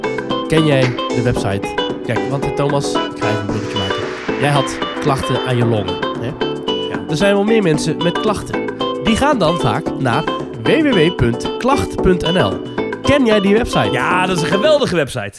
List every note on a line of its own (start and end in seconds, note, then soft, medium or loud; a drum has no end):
0.00 0.43 C2 loud
0.00 1.34 A3 medium
0.00 1.33 C4 medium
0.00 0.28 C4 medium
0.00 0.28 E4 medium
0.00 1.34 G4 medium
0.00 0.28 G4 medium
0.00 0.29 B4 medium
0.00 cross-stick loud
0.00 open hi-hat medium
0.00 shaker soft
0.04 0.14 A4 medium
0.18 cross-stick loud
0.18 shaker medium
0.30 0.47 C4 loud
0.30 0.48 E4 medium
0.30 0.48 G4 medium
0.30 0.48 B4 loud
0.30 0.41 C5 medium
0.30 kick loud
0.30 low conga medium
0.30 shaker medium
0.45 shaker medium
0.57 0.87 A1 loud
0.57 0.67 D5 medium
0.57 cross-stick medium
0.57 low bongo medium
0.57 shaker medium
0.71 1.07 C4 medium
0.71 1.07 E4 medium
0.71 1.07 G4 medium
0.71 1.07 B4 medium
0.71 shaker loud
0.83 kick medium
0.83 cross-stick loud
0.83 clap loud
0.83 high bongo medium
0.83 low bongo medium
0.83 shaker medium
0.99 1.07 C5 medium
0.99 shaker medium
1.09 1.34 C4 medium
1.09 1.34 E4 medium
1.09 1.35 G4 medium
1.09 1.21 A4 medium
1.09 1.35 B4 medium
1.09 open hi-hat medium
1.09 shaker medium
1.25 shaker loud
1.36 2.12 E1 loud
1.36 3.47 E3 medium
1.36 3.47 B3 medium
1.36 1.53 D4 medium
1.36 3.47 D4 medium
1.36 1.54 F#4 medium
1.36 3.47 F#4 medium
1.36 1.54 G#4 medium
1.36 3.47 G#4 medium
1.36 1.54 B4 loud
1.36 kick loud
1.36 low conga medium
1.36 shaker medium
1.51 shaker medium
1.63 1.74 G#4 medium
1.63 kick loud
1.63 shaker medium
1.77 2.13 D4 medium
1.77 2.13 F#4 medium
1.77 2.13 G#4 medium
1.77 2.14 B4 medium
1.77 1.87 B4 medium
1.77 cross-stick loud
1.77 low bongo medium
1.77 shaker medium
1.90 kick medium
1.90 high bongo medium
1.90 low conga medium
1.90 shaker medium
2.04 high bongo medium
2.04 shaker medium
2.16 2.56 G#1 medium
2.16 2.41 D4 medium
2.16 2.41 F#4 medium
2.16 2.27 G4 medium
2.16 2.41 G#4 medium
2.16 2.41 B4 medium
2.16 cross-stick loud
2.16 open hi-hat medium
2.16 shaker soft
2.31 shaker medium
2.42 2.60 D4 medium
2.42 2.60 F#4 medium
2.42 2.60 G#4 medium
2.42 2.62 G#4 medium
2.42 2.60 B4 loud
2.42 kick loud
2.42 low conga medium
2.42 shaker medium
2.57 shaker medium
2.69 3.00 G1 medium
2.69 cross-stick medium
2.69 low bongo medium
2.69 shaker medium
2.84 3.19 D4 medium
2.84 3.19 F#4 medium
2.84 3.20 G#4 medium
2.84 3.20 B4 medium
2.84 shaker loud
2.95 3.05 G#3 medium
2.95 3.05 E4 medium
2.95 3.05 B4 loud
2.95 3.06 B4 medium
2.95 kick loud
2.95 high tom medium
2.95 high bongo medium
2.95 low bongo medium
2.95 shaker medium
3.11 shaker medium
3.22 3.39 G#3 medium
3.22 3.47 D4 medium
3.22 3.39 E4 medium
3.22 3.47 F#4 medium
3.22 3.47 G#4 medium
3.22 3.33 G#4 medium
3.22 3.39 B4 loud
3.22 3.47 B4 medium
3.22 mid tom loud
3.22 open hi-hat medium
3.22 shaker medium
3.37 floor tom loud
3.37 shaker loud
3.49 4.25 B1 loud
3.49 3.86 D4 medium
3.49 3.87 F#4 medium
3.49 3.87 A4 medium
3.49 3.87 B4 loud
3.49 kick loud
3.49 downlifter medium
3.49 low conga medium
3.49 shaker medium
3.63 shaker medium
3.76 3.86 B4 medium
3.76 low bongo medium
3.76 shaker medium
3.90 4.05 D4 medium
3.90 4.05 F#4 medium
3.90 4.05 A4 medium
3.90 4.05 B4 medium
3.90 3.99 D5 medium
3.90 cross-stick loud
3.90 shaker medium
4.02 high bongo medium
4.02 low conga medium
4.02 shaker medium
4.17 shaker medium
4.28 4.83 A1 loud
4.28 4.46 C4 medium
4.28 4.46 E4 medium
4.28 4.46 G4 medium
4.28 4.39 A4 medium
4.28 4.46 B4 medium
4.28 kick medium
4.28 cross-stick loud
4.28 shaker soft
4.43 cross-stick medium
4.43 shaker medium
4.55 4.93 C4 medium
4.55 4.93 E4 medium
4.55 4.93 G4 medium
4.55 4.93 B4 loud
4.55 4.66 C5 medium
4.55 low conga medium
4.55 shaker medium
4.70 shaker medium
4.81 5.12 G1 medium
4.81 4.92 D5 medium
4.81 kick loud
4.81 cross-stick medium
4.81 low bongo medium
4.81 shaker medium
4.96 5.32 C4 medium
4.96 5.32 E4 medium
4.96 5.32 G4 medium
4.96 5.32 B4 medium
4.96 shaker loud
5.08 kick medium
5.08 high bongo medium
5.08 low bongo medium
5.08 shaker medium
5.23 5.31 C5 medium
5.23 shaker medium
5.35 5.59 C4 medium
5.35 5.60 E4 medium
5.35 5.60 G4 medium
5.35 5.45 A4 medium
5.35 5.60 B4 medium
5.35 high bongo medium
5.35 shaker medium
5.50 shaker loud
5.61 6.37 D2 loud
5.61 5.99 C4 medium
5.61 5.99 E4 medium
5.61 5.99 F#4 medium
5.61 5.99 A4 loud
5.61 kick loud
5.61 low conga medium
5.61 shaker medium
5.76 shaker medium
5.88 5.98 A4 medium
5.88 low bongo medium
5.88 shaker medium
6.02 6.18 C4 medium
6.02 6.18 E4 medium
6.02 6.18 F#4 medium
6.02 6.18 A4 medium
6.02 6.11 C5 medium
6.02 kick loud
6.02 cross-stick loud
6.02 shaker medium
6.15 high bongo medium
6.15 low conga medium
6.15 shaker medium
6.29 mid tom loud
6.29 shaker medium
6.41 6.61 D2 medium
6.41 6.58 C4 medium
6.41 6.58 E4 medium
6.41 6.58 F#4 medium
6.41 6.52 A4 medium
6.41 6.59 A4 medium
6.41 cross-stick loud
6.41 shaker soft
6.56 shaker medium
6.68 6.87 G1 loud
6.68 7.05 B3 medium
6.68 7.05 D4 medium
6.68 7.05 F#4 medium
6.68 7.06 A4 loud
6.68 6.87 B4 medium
6.68 low conga medium
6.68 shaker medium
6.83 shaker medium
6.94 7.25 F#1 loud
6.94 kick loud
6.94 cross-stick medium
6.94 low bongo medium
6.94 shaker medium
7.08 7.44 B3 medium
7.08 7.44 D4 medium
7.08 7.44 F#4 medium
7.08 7.45 A4 medium
7.08 shaker medium
7.20 7.31 A4 medium
7.20 kick medium
7.20 high bongo medium
7.20 low bongo medium
7.20 shaker medium
7.36 shaker medium
7.47 7.72 B3 medium
7.47 7.72 D4 medium
7.47 7.72 F#4 medium
7.47 7.58 G4 medium
7.47 7.72 A4 medium
7.47 high bongo medium
7.47 shaker medium
7.63 shaker loud
7.73 8.50 B1 loud
7.73 8.11 B3 medium
7.73 8.11 D4 medium
7.73 8.12 F#4 medium
7.73 8.12 A4 loud
7.73 kick loud
7.73 low conga medium
7.73 shaker medium
7.89 shaker medium
8.01 8.11 B4 medium
8.01 low bongo medium
8.01 shaker medium
8.15 8.30 B3 medium
8.15 8.30 D4 medium
8.15 8.30 F#4 medium
8.15 8.30 A4 medium
8.15 8.24 D5 medium
8.15 cross-stick loud
8.15 shaker medium
8.27 high bongo medium
8.27 low conga medium
8.27 shaker medium
8.41 mid tom loud
8.41 shaker medium
8.53 9.08 A1 loud
8.53 8.71 C4 medium
8.53 8.71 E4 medium
8.53 8.71 G4 medium
8.53 8.64 A4 medium
8.53 8.71 B4 medium
8.53 kick loud
8.53 cross-stick loud
8.53 shaker soft
8.68 cross-stick medium
8.68 shaker medium
8.80 9.18 C4 medium
8.80 9.18 E4 medium
8.80 9.18 G4 medium
8.80 9.18 B4 loud
8.80 8.91 C5 medium
8.80 low conga medium
8.80 shaker medium
8.95 shaker medium
9.06 9.37 G1 medium
9.06 9.17 D5 medium
9.06 kick loud
9.06 cross-stick medium
9.06 low bongo medium
9.06 shaker medium
9.21 9.57 C4 medium
9.21 9.57 E4 medium
9.21 9.57 G4 medium
9.21 9.57 B4 medium
9.21 shaker medium
9.32 kick medium
9.32 high bongo medium
9.32 low bongo medium
9.32 shaker medium
9.48 9.56 C5 medium
9.48 shaker medium
9.59 9.84 C4 medium
9.59 9.84 E4 medium
9.59 9.84 G4 medium
9.59 9.70 A4 medium
9.59 9.84 B4 medium
9.59 high bongo medium
9.59 shaker medium
9.75 shaker loud
9.86 10.62 D2 loud
9.86 10.24 C4 medium
9.86 10.24 E4 medium
9.86 10.24 F#4 medium
9.86 10.24 A4 loud
9.86 kick loud
9.86 low conga medium
9.86 shaker medium
10.01 shaker medium
10.13 10.23 A4 medium
10.13 low bongo medium
10.13 shaker medium
10.27 10.42 C4 medium
10.27 10.42 E4 medium
10.27 10.43 F#4 medium
10.27 10.43 A4 medium
10.27 10.36 C5 medium
10.27 kick loud
10.27 cross-stick loud
10.27 low bongo medium
10.27 shaker medium
10.39 high bongo medium
10.39 low conga medium
10.39 shaker medium
10.54 mid tom loud
10.54 shaker medium
10.65 10.86 D2 loud
10.65 10.83 C4 medium
10.65 10.83 E4 medium
10.65 10.83 F#4 medium
10.65 10.83 A4 medium
10.65 10.76 A4 medium
10.65 cross-stick loud
10.65 shaker soft
10.80 mid tom medium
10.80 shaker medium
10.92 11.12 G1 loud
10.92 11.30 B3 medium
10.92 11.30 D4 medium
10.92 11.30 F#4 medium
10.92 11.30 A4 loud
10.92 11.11 B4 medium
10.92 low conga medium
10.92 shaker medium
11.07 shaker medium
11.19 11.49 F#1 loud
11.19 kick loud
11.19 cross-stick medium
11.19 low bongo medium
11.19 shaker medium
11.33 11.69 B3 medium
11.33 11.69 D4 medium
11.33 11.69 F#4 medium
11.33 11.69 A4 medium
11.33 shaker loud
11.45 11.56 A4 medium
11.45 kick medium
11.45 high bongo medium
11.45 low bongo medium
11.45 shaker medium
11.60 shaker medium
11.71 11.96 B3 medium
11.71 11.96 D4 medium
11.71 11.97 F#4 medium
11.71 11.82 G4 medium
11.71 11.97 A4 medium
11.71 high bongo medium
11.71 shaker medium
11.87 shaker loud
11.98 12.74 B1 loud
11.98 12.36 B3 medium
11.98 12.36 D4 medium
11.98 12.36 F#4 medium
11.98 12.36 A4 loud
11.98 kick loud
11.98 low conga medium
11.98 shaker medium
12.13 shaker medium
12.25 12.36 B4 medium
12.25 low bongo medium
12.25 shaker medium
12.39 12.55 B3 medium
12.39 12.55 D4 medium
12.39 12.55 F#4 medium
12.39 12.55 A4 medium
12.39 12.49 D5 medium
12.39 cross-stick loud
12.39 shaker medium
12.51 high bongo medium
12.51 low conga medium
12.51 shaker medium
12.66 mid tom loud
12.66 shaker medium
12.78 13.33 A1 loud
12.78 12.95 C4 medium
12.78 12.95 E4 medium
12.78 12.96 G4 medium
12.78 12.89 A4 medium
12.78 12.96 B4 medium
12.78 kick loud
12.78 cross-stick medium
12.78 shaker soft
12.92 cross-stick loud
12.92 shaker medium
13.04 13.42 C4 medium
13.04 13.42 E4 medium
13.04 13.42 G4 medium
13.04 13.43 B4 loud
13.04 13.15 C5 medium
13.04 low conga medium
13.04 shaker medium
13.19 shaker medium
13.31 13.62 G1 medium
13.31 13.42 D5 medium
13.31 kick loud
13.31 cross-stick medium
13.31 low bongo medium
13.31 shaker medium
13.46 13.82 C4 medium
13.46 13.82 E4 medium
13.46 13.82 G4 medium
13.46 13.82 B4 medium
13.46 shaker medium
13.57 kick medium
13.57 high bongo medium
13.57 low bongo medium
13.57 shaker medium
13.72 13.81 C5 medium
13.72 shaker soft
13.84 14.09 C4 medium
13.84 14.09 E4 medium
13.84 14.09 G4 medium
13.84 13.95 A4 medium
13.84 14.09 B4 medium
13.84 high bongo medium
13.84 shaker medium
13.99 shaker loud
14.11 14.80 D2 loud
14.11 14.49 C4 medium
14.11 14.49 E4 medium
14.11 14.49 F#4 medium
14.11 14.49 A4 loud
14.11 kick loud
14.11 low conga medium
14.11 shaker medium
14.25 shaker medium
14.38 14.48 A4 medium
14.38 low bongo medium
14.38 shaker medium
14.52 14.67 C4 medium
14.52 14.67 E4 medium
14.52 14.67 F#4 medium
14.52 14.68 A4 medium
14.52 14.61 C5 medium
14.52 kick medium
14.52 cross-stick loud
14.52 shaker medium
14.64 high bongo medium
14.64 low conga medium
14.64 shaker medium